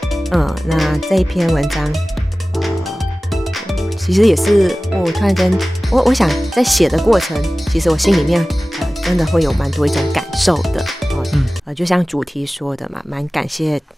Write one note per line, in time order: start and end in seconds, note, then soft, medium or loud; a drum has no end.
0.02 0.08 D5 medium
0.02 kick loud
0.02 closed hi-hat soft
0.11 0.31 C2 medium
0.11 0.26 D4 medium
0.11 0.26 E4 medium
0.11 0.26 B4 medium
0.11 0.20 D5 medium
0.11 open hi-hat loud
0.26 closed hi-hat medium
0.34 1.00 C2 loud
0.34 kick loud
0.49 closed hi-hat soft
0.57 cross-stick medium
0.57 open hi-hat loud
0.71 0.79 D4 medium
0.71 0.79 E4 medium
0.71 0.79 B4 medium
0.71 0.77 C5 medium
0.71 closed hi-hat medium
0.80 1.93 D4 medium
0.80 1.93 E4 medium
0.80 1.93 B4 medium
0.80 0.89 C5 medium
0.80 clap loud
0.94 closed hi-hat soft
1.03 1.17 D5 medium
1.03 open hi-hat loud
1.17 1.34 C2 medium
1.17 kick loud
1.17 closed hi-hat medium
1.40 clap medium
1.40 closed hi-hat medium
1.49 1.58 E5 medium
1.49 kick loud
1.49 cross-stick medium
1.49 open hi-hat loud
1.63 1.92 G1 medium
1.63 1.68 E5 medium
1.63 closed hi-hat medium
1.71 clap loud
1.86 cross-stick medium
1.86 closed hi-hat medium
1.94 2.06 F2 medium
1.94 2.60 E5 medium
1.94 open hi-hat loud
2.09 2.16 F1 medium
2.09 closed hi-hat medium
2.17 2.83 F2 loud
2.17 kick loud
2.32 closed hi-hat soft
2.40 cross-stick medium
2.40 open hi-hat loud
2.55 2.62 E4 medium
2.55 2.62 G4 medium
2.55 2.62 A4 medium
2.55 closed hi-hat medium
2.63 2.78 E4 medium
2.63 2.78 G4 medium
2.63 2.78 A4 loud
2.63 clap loud
2.77 closed hi-hat soft
2.86 2.95 G5 medium
2.86 open hi-hat loud
3.00 3.18 F2 medium
3.00 3.06 G5 medium
3.00 kick medium
3.00 closed hi-hat medium
3.23 3.41 F2 loud
3.23 cross-stick medium
3.23 closed hi-hat medium
3.32 3.47 E4 medium
3.32 3.47 G4 medium
3.32 3.47 A4 loud
3.32 3.41 E5 medium
3.32 kick loud
3.32 open hi-hat loud
3.46 3.53 F2 loud
3.46 3.52 E5 medium
3.46 closed hi-hat medium
3.55 clap loud
3.69 3.75 D5 medium
3.69 kick loud
3.69 closed hi-hat medium
3.77 3.97 F2 medium
3.77 3.92 E4 medium
3.77 3.92 G4 medium
3.77 3.92 A4 medium
3.77 3.87 D5 medium
3.77 open hi-hat loud
3.92 closed hi-hat medium
4.00 4.66 F2 loud
4.15 closed hi-hat soft
4.23 cross-stick medium
4.23 open hi-hat loud
4.38 4.45 E4 medium
4.38 4.45 G4 medium
4.38 4.45 A4 medium
4.38 closed hi-hat medium
4.46 5.49 E4 medium
4.46 5.49 G4 medium
4.46 5.49 A4 medium
4.46 4.56 D5 medium
4.46 clap loud
4.61 4.66 D5 medium
4.61 open hi-hat medium
4.69 4.84 D5 medium
4.69 open hi-hat loud
4.84 5.01 F2 medium
4.84 closed hi-hat medium
4.92 5.13 E5 medium
5.07 clap medium
5.07 closed hi-hat medium
5.15 5.81 F2 loud
5.15 5.52 A5 medium
5.15 cross-stick medium
5.15 open hi-hat loud
5.29 closed hi-hat medium
5.38 clap loud
5.52 5.61 E4 medium
5.52 5.61 G4 medium
5.52 5.61 A4 medium
5.52 cross-stick medium
5.52 closed hi-hat medium
5.61 clap medium
5.61 open hi-hat loud
5.75 closed hi-hat medium
5.84 6.50 C2 loud
5.84 kick loud
5.84 tambourine medium
5.97 closed hi-hat soft
5.97 tambourine soft
6.06 cross-stick medium
6.06 open hi-hat loud
6.21 6.28 D4 medium
6.21 6.28 E4 medium
6.21 6.28 B4 medium
6.21 closed hi-hat medium
6.21 tambourine medium
6.29 6.44 D4 medium
6.29 6.44 E4 medium
6.29 6.44 B4 loud
6.29 clap loud
6.29 tambourine medium
6.44 closed hi-hat soft
6.44 tambourine soft
6.52 6.62 G5 medium
6.52 open hi-hat loud
6.67 6.84 C2 medium
6.67 6.72 G5 medium
6.67 kick medium
6.67 closed hi-hat medium
6.67 tambourine medium
6.75 tambourine medium
6.90 7.07 C2 loud
6.90 cross-stick medium
6.90 closed hi-hat medium
6.90 tambourine soft
6.98 7.13 D4 medium
6.98 7.13 E4 medium
6.98 7.13 B4 loud
6.98 7.08 E5 medium
6.98 kick loud
6.98 open hi-hat loud
7.12 7.19 C2 loud
7.12 7.18 E5 medium
7.12 closed hi-hat medium
7.12 tambourine medium
7.21 clap loud
7.21 tambourine medium
7.35 7.41 D5 medium
7.35 kick loud
7.35 closed hi-hat medium
7.35 tambourine soft
7.44 7.64 C2 medium
7.44 7.59 D4 medium
7.44 7.59 E4 medium
7.44 7.59 B4 medium
7.44 7.53 D5 medium
7.44 open hi-hat loud
7.58 closed hi-hat medium
7.58 tambourine medium
7.67 8.33 C2 loud
7.67 kick loud
7.67 tambourine medium
7.81 closed hi-hat soft
7.81 tambourine soft
7.90 cross-stick medium
7.90 open hi-hat loud
8.04 8.11 D4 medium
8.04 8.11 E4 medium
8.04 8.11 B4 medium
8.04 8.10 C5 medium
8.04 closed hi-hat medium
8.04 tambourine medium
8.13 9.26 D4 medium
8.13 9.26 E4 medium
8.13 9.26 B4 medium
8.13 8.22 C5 medium
8.13 clap loud
8.13 tambourine medium
8.27 closed hi-hat soft
8.27 tambourine soft
8.36 8.50 D5 medium
8.36 open hi-hat loud
8.50 8.67 C2 medium
8.50 kick loud
8.50 closed hi-hat medium
8.50 tambourine medium
8.58 tambourine medium
8.73 clap medium
8.73 closed hi-hat medium
8.73 tambourine soft
8.81 8.91 E5 medium
8.81 kick loud
8.81 cross-stick medium
8.81 open hi-hat loud
8.96 9.25 G1 medium
8.96 9.01 E5 medium
8.96 closed hi-hat medium
8.96 tambourine medium
9.04 clap loud
9.04 tambourine medium
9.19 cross-stick medium
9.19 closed hi-hat soft
9.19 tambourine soft
9.27 9.39 F2 loud
9.27 9.93 E5 medium
9.27 open hi-hat loud
9.41 9.48 F1 loud
9.41 closed hi-hat medium
9.41 tambourine medium
9.50 10.16 F2 loud
9.50 kick loud
9.50 tambourine medium
9.65 closed hi-hat soft
9.65 tambourine soft
9.73 cross-stick medium
9.73 open hi-hat loud
9.87 9.95 E4 medium
9.87 9.95 G4 medium
9.87 9.95 A4 medium
9.87 closed hi-hat medium
9.87 tambourine medium
9.96 10.11 E4 loud
9.96 10.11 G4 medium
9.96 10.11 A4 loud
9.96 clap loud
9.96 tambourine medium
10.10 closed hi-hat soft
10.10 tambourine soft
10.19 10.28 G5 medium
10.19 open hi-hat loud
10.33 10.50 F2 medium
10.33 10.39 G5 medium
10.33 kick medium
10.33 closed hi-hat medium
10.33 tambourine medium
10.42 tambourine medium
10.56 10.73 F2 loud
10.56 cross-stick medium
10.56 closed hi-hat medium
10.56 tambourine soft
10.64 10.79 E4 medium
10.64 10.79 G4 medium
10.64 10.79 A4 loud
10.64 10.74 E5 medium
10.64 kick loud
10.64 open hi-hat loud
10.79 10.86 F2 loud
10.79 10.84 E5 medium
10.79 closed hi-hat medium
10.79 tambourine medium
10.87 clap loud
10.87 tambourine medium
11.02 11.07 D5 medium
11.02 kick loud
11.02 closed hi-hat soft
11.02 tambourine soft
11.10 11.30 F2 medium
11.10 11.25 E4 medium
11.10 11.25 G4 medium
11.10 11.25 A4 medium
11.10 11.20 D5 medium
11.10 open hi-hat loud
11.25 closed hi-hat medium
11.25 tambourine medium
11.33 11.60 F2 loud
11.33 kick loud
11.33 tambourine medium
11.47 closed hi-hat soft
11.47 tambourine soft
11.56 cross-stick medium
11.56 open hi-hat loud